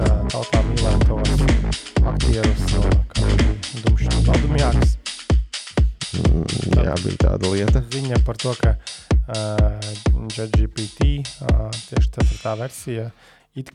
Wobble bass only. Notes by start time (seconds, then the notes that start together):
Already playing: B1
0.54 G#1
0.77 F#1
1.01 G#1
1.49 G#1
1.96 G#1
2.20 B1
2.57 F#1
3.15 G#1
4.00 A#1
4.35 B1
4.71 A#1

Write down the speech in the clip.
ā, tautā mīlētos aktierus no, kā tur bija, Dumšana Valdumjāks. Mm, Jā, bija tāda lieta. Ziņa par to, ka uh, JGPT, uh, tieši 4. versija, it